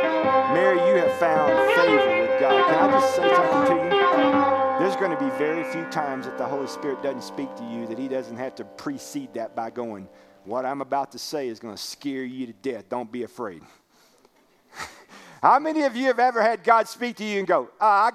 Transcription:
Already playing: tanpura C2 G2 C3, sitar C5
0.03 sitar D#4, tabla te
0.12 sitar C5
0.23 sitar C4, tabla tin, tabla ge
0.28 tanpura C3, sitar C5
0.42 sitar C5
0.52 sitar C5
0.64 tabla na
0.74 tanpura C2, sitar C5
0.85 tabla na
0.95 sitar C5
1.04 sitar C5, tabla tin, tabla ge
1.23 tanpura G2, tabla na
1.36 sitar C5, tabla ke
1.46 sitar D#4, tabla tin, tabla ge
1.57 sitar G4
1.67 tanpura C3, sitar A#4
1.76 sitar C5
1.87 sitar G#4, tabla na, tabla ge
1.97 sitar G4
2.07 sitar F4, tabla ge
2.17 tanpura C3, sitar C5
2.28 sitar C5, tabla tin
2.39 sitar C5
2.49 sitar G4, tabla te
2.58 sitar F4, tabla te
2.64 tanpura C2, sitar D#4
2.69 tabla na
2.79 sitar C#4, tabla tin, tabla ge
2.88 sitar C4, tabla na, tabla ge
3.00 sitar C5
3.11 tanpura G2, sitar C5
3.21 sitar G4, tabla te
3.31 sitar F4, tabla te
3.41 sitar D#4, tabla na
3.51 sitar C#4, tabla tin, tabla ge
3.60 tanpura C3, sitar C4, tabla na, tabla ge
3.83 sitar C5
3.91 sitar G4, tabla te
4.01 sitar F4, tabla te
4.05 tanpura C3
4.12 sitar D#4, tabla na
4.16 sitar C#4 D#4
4.22 sitar C#4, tabla tin, tabla ge
4.32 tanpura G2, sitar C#4, tabla na, tabla ge
4.47 sitar C4
4.79 tanpura C3
5.27 tanpura C3
5.73 tanpura C2
6.20 tanpura G2

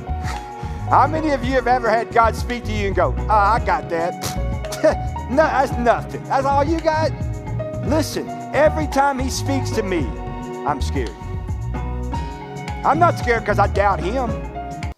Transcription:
Already playing: string section B2 F#4 A#4, hollow-body jazz guitar B3 D#4 F#4 A#4
0.07 upright bass D#2, grand piano F#5, high conga
0.24 kick, low conga, low woodblock, shaker
0.34 grand piano G#5, finger snap, shaker
0.51 shaker
0.63 upright bass D#2, kick, high conga, low woodblock
0.77 upright bass G#1, shaker
0.87 grand piano F#5, shaker
1.05 high conga, low woodblock, shaker
1.15 upright bass F#1, hollow-body jazz guitar B3 D#4 F#4 B4, grand piano C#5
1.31 shaker
1.39 hollow-body jazz guitar B3 D#4, kick
1.44 string section B3, hollow-body jazz guitar F#4 A#4, high conga, shaker
1.59 shaker
1.70 low conga
1.85 high conga, shaker
1.97 shaker
2.11 low conga, shaker
2.23 upright bass D#2, high conga
2.38 kick, low conga, low woodblock, shaker
2.50 finger snap, shaker
2.64 upright bass F#1, shaker
2.76 kick, high conga
2.91 kick, low woodblock, shaker
3.03 upright bass B1, shaker
3.17 hollow-body jazz guitar B3 D#4 F#4 B4, high conga, low woodblock, shaker
3.30 grand piano D#5
3.46 shaker
3.53 upright bass D#2, hollow-body jazz guitar C#4 D#4, string section F#5, kick
3.57 string section C#3 F#3 G#3, hollow-body jazz guitar F#4 G#4, high conga, shaker
3.73 shaker
3.83 low conga
3.98 grand piano F#5, high conga, shaker
4.12 shaker
4.25 low conga, shaker
4.36 upright bass A#1, grand piano C#5, high conga
4.52 kick, low conga, low woodblock, shaker
4.63 grand piano D#5, finger snap, shaker
4.80 shaker
4.90 upright bass A#1, grand piano F#5, kick, high conga, low woodblock
5.05 upright bass D#2, shaker
5.16 grand piano A#5, shaker
5.32 high conga, low woodblock, shaker
5.43 upright bass B1, hollow-body jazz guitar C#4 F4 F#4 A#4, grand piano G#5
5.60 shaker
5.68 hollow-body jazz guitar C#4 D#4, grand piano F#5, kick
5.72 string section D#4, hollow-body jazz guitar F#4 G#4, high conga, shaker
5.86 shaker
5.98 low conga
6.13 high conga, shaker
6.25 shaker
6.41 low conga, shaker
6.51 upright bass F#1, high conga
6.66 kick, low conga, low woodblock, shaker
6.78 finger snap, shaker
6.93 upright bass G#1, shaker
7.02 upright bass B1, hollow-body jazz guitar C#4 D#4, kick, high conga
7.07 hollow-body jazz guitar F#4 G#4
7.21 kick, shaker
7.32 upright bass F#1, shaker
7.46 upright bass B1, high conga, low woodblock, shaker
7.59 grand piano D#5
7.73 upright bass B1, shaker
7.83 upright bass G#1, string section B2 F#4 A#5, hollow-body jazz guitar B3 D#4, kick, high conga
7.87 hollow-body jazz guitar F#4 A#4, shaker
8.01 shaker
8.12 low conga
8.27 grand piano F5, high conga, shaker
8.40 shaker
8.54 low conga, shaker
8.66 upright bass D#2, grand piano F#5, high conga
8.81 kick, low conga, low woodblock, shaker
8.92 grand piano G#5, finger snap, shaker
9.08 shaker
9.19 upright bass D#2, kick, high conga, low woodblock
9.34 upright bass G#1, shaker
9.46 grand piano F#5, shaker
9.61 high conga, low woodblock, shaker
9.72 upright bass F#1, hollow-body jazz guitar B3 D#4 F#4 B4, grand piano C#5
9.88 shaker
9.97 hollow-body jazz guitar B3 D#4, kick
10.01 hollow-body jazz guitar F#4 A#4, high conga, shaker
10.16 shaker
10.27 low conga
10.41 high conga, shaker
10.53 shaker
10.68 low conga, shaker
10.80 upright bass D#2, high conga
10.94 kick, low conga, low woodblock, shaker
11.06 finger snap, shaker
11.21 upright bass F#1, shaker
11.34 kick, high conga
11.48 kick, low woodblock, shaker
11.60 upright bass B1, shaker
11.74 hollow-body jazz guitar B3 D#4 F#4 B4, high conga, low woodblock, shaker
12.03 shaker
12.12 upright bass D#2, string section C#3 F#3 G#3 F#5, hollow-body jazz guitar C#4 D#4, grand piano A#5, kick, closed hi-hat, crash, high conga, shaker
12.16 hollow-body jazz guitar F#4 G#4
12.31 shaker
12.41 low woodblock
12.56 closed hi-hat, high conga, shaker
12.68 grand piano G#5, finger snap, kick, shaker
12.83 closed hi-hat, low woodblock, shaker
12.94 upright bass A#1, closed hi-hat, high conga
13.10 closed hi-hat, shaker
13.20 grand piano F#5, kick, closed hi-hat, low woodblock, shaker
13.36 low conga, shaker
13.48 upright bass A#1, high conga
13.63 upright bass D#2, closed hi-hat, low conga, low woodblock, shaker
13.74 grand piano D#5, finger snap, kick, closed hi-hat, shaker
13.91 high conga, shaker
14.01 upright bass B1, hollow-body jazz guitar C#4 F4 F#4 A#4, closed hi-hat, low woodblock
14.17 closed hi-hat, shaker
14.26 string section C#3 G#3 D#4, hollow-body jazz guitar C#4 D#4, grand piano C#5, kick, closed hi-hat, high conga, shaker
14.31 hollow-body jazz guitar F#4 G#4
14.44 low woodblock, shaker
14.55 grand piano F5
14.71 closed hi-hat, high conga, shaker
14.83 finger snap, kick, low woodblock, shaker

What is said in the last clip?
How many of you have ever had God speak to you and go, oh, I got that? no, that's nothing. That's all you got? Listen, every time He speaks to me, I'm scared. I'm not scared because I doubt Him.